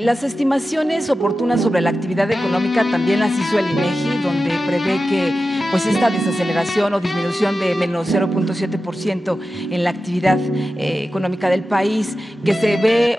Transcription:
Already playing: fm electric piano E3 G#3 B3 D4 F#4
0.84 fm electric piano F#4
1.20 fm electric piano G#4
1.39 fm electric piano E4
1.54 fm electric piano E3 A3 B3
1.58 fm electric piano D4 G4
2.32 lead electric guitar B3
3.41 lead electric guitar E4
3.72 fm electric piano D3 A3 B3
3.77 lead electric guitar D4, fm electric piano F#4 C#5
4.24 lead electric guitar C#4
4.50 lead electric guitar D4
4.88 lead electric guitar C#4
5.61 lead electric guitar E4
5.90 fm electric piano G3 A3 B3
5.94 fm electric piano D4 F#5, lead electric guitar F#4
6.69 lead electric guitar F#4
7.05 lead electric guitar G4
8.07 fm electric piano E3 G#3 B3
8.12 fm electric piano D4 F#4
10.26 fm electric piano D3 A3 B3
10.31 fm electric piano C#4 F#4
12.43 fm electric piano E3 G3 B3
12.48 fm electric piano D4 F#4, lead electric guitar E5
12.88 lead electric guitar D5

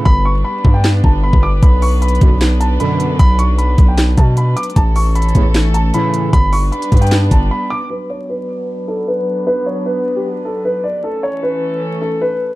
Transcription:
0.05 808-style bass G1, string section G3 B3 D4 B4, grand piano B5, kick
0.25 grand piano C#6
0.44 grand piano B5
0.65 808-style bass G2, kick
0.74 grand piano G5
0.84 snare, clap
1.04 808-style bass G1, grand piano A5, kick
1.23 grand piano B5
1.33 808-style bass G1, kick
1.43 grand piano D6
1.63 808-style bass B1, string section F#3 D4, grand piano B5, kick, closed hi-hat
1.82 grand piano C#6, open hi-hat
2.02 grand piano B5, closed hi-hat
2.08 closed hi-hat
2.15 closed hi-hat
2.21 808-style bass B1, analog polysynth F#2 B2 D3, kick, closed hi-hat
2.41 snare, clap, closed hi-hat
2.60 grand piano A5, closed hi-hat
2.80 analog polysynth F#2 B2 D3, grand piano B5, closed hi-hat
3.00 closed hi-hat
3.19 808-style bass B1, grand piano B5, kick, closed hi-hat
3.39 grand piano C#6, closed hi-hat
3.58 grand piano B5, closed hi-hat
3.78 808-style bass B1, kick, closed hi-hat
3.88 grand piano G5
3.98 snare, clap, closed hi-hat
4.17 808-style bass B2, grand piano A5, kick, closed hi-hat
4.37 grand piano B5, closed hi-hat
4.56 grand piano D6, closed hi-hat
4.63 closed hi-hat
4.70 closed hi-hat
4.76 808-style bass A1, string section E3 A3 C#4 A4, grand piano A5, kick, closed hi-hat
4.96 grand piano C#6, open hi-hat
5.15 grand piano B5, closed hi-hat
5.22 closed hi-hat
5.29 closed hi-hat
5.35 808-style bass A1, analog polysynth E2 A2 C#3, kick, closed hi-hat
5.54 snare, clap, closed hi-hat
5.74 grand piano A5, closed hi-hat
5.94 analog polysynth A2 C#3 E3, grand piano B5, closed hi-hat
6.14 closed hi-hat
6.33 808-style bass G1, string section G3 B3 D4 B4, grand piano B5, kick, closed hi-hat
6.53 grand piano C#6, open hi-hat
6.72 grand piano B5, closed hi-hat
6.82 closed hi-hat
6.92 808-style bass G2, kick, closed hi-hat
6.97 closed hi-hat
7.01 grand piano G5, closed hi-hat
7.07 closed hi-hat
7.11 snare, clap, closed hi-hat
7.31 808-style bass G1, grand piano A5, kick, closed hi-hat
7.51 grand piano B5
7.70 grand piano D6
7.90 string section F#3 B3 D4 B4, grand piano B4
8.10 grand piano C#5
8.30 grand piano B4
8.88 grand piano A4
9.08 grand piano B4
9.47 grand piano B4
9.66 grand piano C#5
9.86 grand piano B4
10.16 grand piano G4
10.45 grand piano A4
10.65 grand piano B4
10.84 grand piano D5
11.04 string section E3 A3 C#4 A4, grand piano A4
11.23 grand piano C#5
11.43 grand piano B4
12.02 grand piano A4
12.22 grand piano B4

